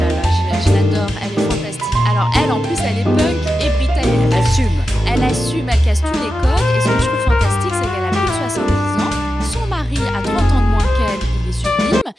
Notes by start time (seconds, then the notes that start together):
Already playing: D#2 D#5
0.10 G5, ride
0.23 F2 A5, kick, ride
0.51 F5, snare
0.65 G2 D#3 A3 D4 G4, kick, hi-hat pedal, ride
0.95 ride
1.07 A2, kick, ride
1.22 snare
1.36 D#3 A3 D4 G4, snare
1.50 C3, kick, hi-hat pedal, ride
1.79 B5, ride
1.92 A#2 C6, kick, ride
2.22 A#5
2.34 A2 D3 A#3 C4 A4 A5, kick, hi-hat pedal, ride
2.64 G5, ride
2.77 G2 F5, kick, ride
3.05 F3 B3 D#4 G4 G#4
3.18 D#2 B4, kick, hi-hat pedal, ride
3.46 D#5, ride
3.60 C2 D5, kick, ride
3.89 F5
4.02 A#1 D#3 A#3 C4 G4 G5, kick, hi-hat pedal, ride
4.31 A5, ride
4.45 F1, kick, ride
4.88 G#1, kick, hi-hat pedal, ride
5.15 D3 A#3 C4 A4, ride
5.29 A#1 F3 A#3 C4 D4 A4, kick, ride
5.71 D2, kick, hi-hat pedal, ride
6.03 D#4
6.14 F2 D4, kick, snare, ride
6.32 F4
6.43 A4, kick, ride
6.57 A#2 C5, kick, hi-hat pedal, ride
6.85 G3 A3 C4 D#4 A4 A#4, snare, ride
6.98 A2, kick, ride
7.03 C5
7.27 A#4, kick
7.40 G2, kick, hi-hat pedal, ride
7.45 G4
7.69 F4, ride
7.83 F#2 F#4, kick, ride
8.12 G4, snare
8.26 A2 E4, kick, hi-hat pedal, ride
8.55 G3 A#3 C4 D4 F4 A4, muted upright bass stroke, ride
8.68 G2, kick, ride
8.98 snare
9.11 C2, kick, hi-hat pedal, ride
9.40 snare
9.53 A#1, kick, ride
9.96 G1 A#4, kick, hi-hat pedal, ride
10.24 F3 G#3 C4 D#4 G#4 A4, ride
10.38 F1 G#4, kick, ride
10.79 C2, kick, hi-hat pedal, ride
10.84 C5
11.08 snare, ride
11.21 A#1, kick, ride
11.63 D2 D5, hi-hat pedal
11.79 snare
11.92 G3 A#3 C4 D#4 A#4 C5, snare